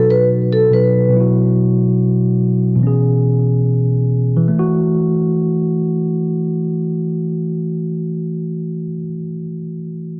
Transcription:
Already playing: tine electric piano B2 F#3 D#4 F#4
0.10 vibraphone B4
0.52 vibraphone A4
0.70 tine electric piano B2 F#3 D#4, vibraphone B4
0.76 tine electric piano A4
1.09 tine electric piano B2 F#3
1.17 tine electric piano E4 F#4
2.76 tine electric piano B2 E3
2.83 tine electric piano C#4 G#4
4.37 tine electric piano E3
4.48 tine electric piano A3
4.59 tine electric piano F#4

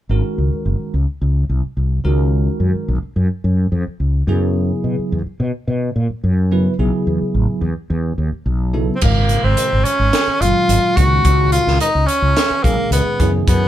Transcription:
0.09 fretless electric bass G#1, tine electric piano D#3 G#3 C#4 F#4 A#4
0.38 fretless electric bass C#2
0.52 muted fretless electric bass stroke
0.65 fretless electric bass F#1
0.80 muted fretless electric bass stroke
0.94 fretless electric bass C#2
1.22 fretless electric bass C#2
1.49 fretless electric bass C2
1.64 muted fretless electric bass stroke
1.77 fretless electric bass C2
2.04 fretless electric bass C#2, tine electric piano D#3 G#3 C#4 F#4 A#4
2.60 fretless electric bass F#2
2.74 muted fretless electric bass stroke
2.88 fretless electric bass B1
3.03 muted fretless electric bass stroke
3.16 fretless electric bass F#2
3.44 fretless electric bass F#2
3.72 fretless electric bass F2
3.87 muted fretless electric bass stroke
4.00 fretless electric bass C#2
4.27 fretless electric bass F#2, tine electric piano C#3 F#3 B3 E4 G#4
4.84 fretless electric bass B2
4.99 muted fretless electric bass stroke
5.12 fretless electric bass E2
5.26 muted fretless electric bass stroke
5.40 fretless electric bass B2
5.68 fretless electric bass B2
5.96 fretless electric bass A#2
6.10 muted fretless electric bass stroke
6.24 fretless electric bass F#2
6.51 tine electric piano C#3 F#3 B3 E4 B4
6.79 fretless electric bass B1, tine electric piano C#3 F#3 B3 E4 G#4
7.07 fretless electric bass E2
7.22 muted fretless electric bass stroke
7.34 fretless electric bass A1
7.48 muted fretless electric bass stroke
7.61 fretless electric bass E2
7.90 fretless electric bass E2
8.18 fretless electric bass D#2
8.32 muted fretless electric bass stroke
8.46 fretless electric bass B1
8.73 tine electric piano C#3 F#3 B3 E4 A4
8.95 tenor saxophone C4
9.01 fretless electric bass G#1, tine electric piano A#2 C#3 D#3 G#3 F4, tenor saxophone A#3, kick, crash
9.29 closed hi-hat
9.44 fretless electric bass G#1, tenor saxophone C4
9.57 closed hi-hat
9.73 fretless electric bass G#1
9.84 tenor saxophone C#4, closed hi-hat
9.99 fretless electric bass G#1
10.13 snare, closed hi-hat
10.27 muted fretless electric bass stroke
10.41 fretless electric bass F#1, tine electric piano A#2 D#3 F#3 G#3 C#4, tenor saxophone F4, closed hi-hat
10.69 fretless electric bass G#1, closed hi-hat
10.96 fretless electric bass C#2, tine electric piano A#2 D#3 G#3 C#4 F#4, tenor saxophone F#4, kick, closed hi-hat
11.25 fretless electric bass C#2, kick, closed hi-hat
11.52 tenor saxophone F4, closed hi-hat
11.67 fretless electric bass C#2, snare
11.81 tenor saxophone D#4, closed hi-hat
11.95 fretless electric bass C#2
12.06 tenor saxophone C#4, closed hi-hat
12.22 fretless electric bass C#2
12.37 snare, closed hi-hat
12.50 muted fretless electric bass stroke
12.63 fretless electric bass B1, tine electric piano A#2 D#3 G#3 C#4 G#4, tenor saxophone A#3, kick, closed hi-hat
12.91 fretless electric bass C#2, tenor saxophone B3, closed hi-hat
13.20 fretless electric bass F#2, tine electric piano C#3 F#3 B3 E4 G#4, kick, closed hi-hat
13.47 fretless electric bass F#2, tenor saxophone B3, kick, closed hi-hat

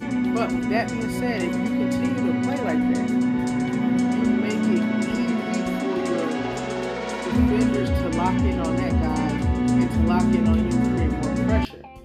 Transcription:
Already playing: double bass section B1, felt piano A3 D4 F#4, string quartet B3 B4 F#5, cello D4, riser
0.00 felt piano B3
0.07 cello B3, string quartet C#5, closed hi-hat
0.11 felt piano D4
0.24 felt piano F#4
0.36 felt piano D4, closed hi-hat
0.49 felt piano B3, closed hi-hat
0.63 felt piano A3, closed hi-hat
0.76 felt piano B3
0.88 cello E3, felt piano D4, closed hi-hat
1.01 felt piano F#4, closed hi-hat
1.14 cello F#3, felt piano D4, closed hi-hat
1.27 felt piano B3
1.40 felt piano A3, closed hi-hat
1.53 felt piano B3, closed hi-hat
1.66 cello C#4, felt piano D4, closed hi-hat
1.79 felt piano F#4
1.92 felt piano D4, closed hi-hat
2.05 felt piano B3, closed hi-hat
2.17 felt piano A3, cello B3, closed hi-hat
2.31 felt piano B3
2.43 felt piano D4, closed hi-hat
2.56 felt piano F#4, closed hi-hat
2.69 felt piano D4, closed hi-hat
2.82 felt piano B3
2.95 cello B2, felt piano A3, closed hi-hat
3.08 felt piano B3, closed hi-hat
3.21 cello D3, felt piano D4, closed hi-hat
3.34 felt piano F#4
3.47 felt piano D4, closed hi-hat
3.60 felt piano B3, closed hi-hat
3.72 felt piano A3, cello B3, closed hi-hat
3.85 felt piano B3
3.89 string quartet E5
3.98 felt piano D4, closed hi-hat
4.11 felt piano F#4, closed hi-hat
4.24 cello A3, felt piano D4, closed hi-hat
4.37 felt piano B3
4.50 felt piano A3, closed hi-hat
4.63 felt piano B3, closed hi-hat
4.76 felt piano D4, closed hi-hat
4.89 felt piano F#4
5.02 cello E3, felt piano D4, closed hi-hat
5.15 felt piano B3, closed hi-hat
5.28 cello F#3, felt piano A3, closed hi-hat
5.41 felt piano B3
5.54 felt piano D4, closed hi-hat
5.67 felt piano F#4, closed hi-hat
5.80 cello C#4, felt piano D4, closed hi-hat
5.93 felt piano B3
6.06 felt piano A3, closed hi-hat
6.18 felt piano B3, closed hi-hat
6.31 cello B3, felt piano D4, closed hi-hat
6.45 felt piano F#4
6.57 cello F#3, felt piano A3, closed hi-hat
6.70 felt piano F#4, closed hi-hat
6.83 felt piano B4, closed hi-hat
6.96 felt piano A3
7.09 cello A3, felt piano B3, closed hi-hat
7.22 felt piano A3, closed hi-hat
7.35 double bass section B1, felt piano A3, cello B3, kick, closed hi-hat
7.48 felt piano B3, closed hi-hat
7.53 string quartet A4
7.61 cello C#4, felt piano D4, closed hi-hat
7.74 felt piano F#4, closed hi-hat
7.87 felt piano D4, kick, closed hi-hat
8.00 felt piano B3, closed hi-hat
8.12 felt piano A3, cello D4, closed hi-hat
8.26 felt piano B3, closed hi-hat
8.38 cello C#4, felt piano D4, kick, closed hi-hat
8.52 felt piano F#4, closed hi-hat
8.65 felt piano D4, closed hi-hat
8.77 closed hi-hat
8.90 felt piano A3, cello B3, kick, closed hi-hat
9.03 felt piano B3, closed hi-hat
9.16 cello D4, felt piano D4, closed hi-hat
9.29 felt piano F#4, closed hi-hat
9.42 cello B3, felt piano D4, kick, closed hi-hat
9.55 felt piano B3, closed hi-hat
9.68 felt piano A3, closed hi-hat
9.81 felt piano B3, closed hi-hat
9.94 cello A3, felt piano D4, kick, closed hi-hat
10.07 felt piano F#4, closed hi-hat
10.20 felt piano D4, closed hi-hat
10.32 felt piano B3, closed hi-hat
10.46 felt piano A3, kick, closed hi-hat
10.58 felt piano B3, closed hi-hat
10.71 cello B3, felt piano D4, closed hi-hat
10.84 felt piano F#4, closed hi-hat
10.97 felt piano D4, kick, closed hi-hat
11.10 felt piano B3, closed hi-hat
11.23 felt piano A3, cello C#4, closed hi-hat
11.36 felt piano B3, closed hi-hat
11.49 cello D4, felt piano D4, kick, closed hi-hat
11.61 felt piano F#4, closed hi-hat

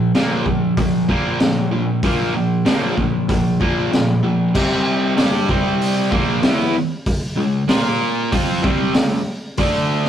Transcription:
Already playing: distorted electric guitar A#2 F3
0.14 distorted electric guitar A#2 F3 A#3, snare, open hi-hat
0.46 distorted electric guitar A#2 F3, kick
0.77 distorted electric guitar A#2 F3, kick, open hi-hat
1.09 distorted electric guitar A#2 F3 A#3, kick
1.40 distorted electric guitar A#2 F3, snare, open hi-hat
1.72 distorted electric guitar A#2 F3
2.03 distorted electric guitar A#2 F3 A#3, kick, open hi-hat
2.34 distorted electric guitar A#2 F3
2.65 distorted electric guitar A#2 F3 A#3, snare, open hi-hat
2.98 distorted electric guitar A#2 F3, kick
3.29 distorted electric guitar A#2 F3, kick, open hi-hat
3.60 distorted electric guitar A#2 F3 A#3, kick
3.92 distorted electric guitar A#2 F3, snare, open hi-hat
4.23 distorted electric guitar A#2 F3
4.54 distorted electric guitar C3 G3 C4, kick, crash
5.17 distorted electric guitar G3 D4 G4, snare, open hi-hat
5.49 distorted electric guitar C3 G3 C4, kick
5.82 open hi-hat
6.12 distorted electric guitar A#2 F3 A#3, kick
6.43 distorted electric guitar E3 B3 E4, snare, open hi-hat
7.06 kick, open hi-hat
7.36 distorted electric guitar C#3 G#3
7.68 distorted electric guitar A#3 F4 A#4, snare, open hi-hat
8.32 distorted electric guitar F3 C4 F4, kick, open hi-hat
8.63 distorted electric guitar C3 G3 C4, kick
8.95 distorted electric guitar C#3 G#3, snare, open hi-hat
9.57 distorted electric guitar D3 A3 D4, kick, open hi-hat
10.05 snare

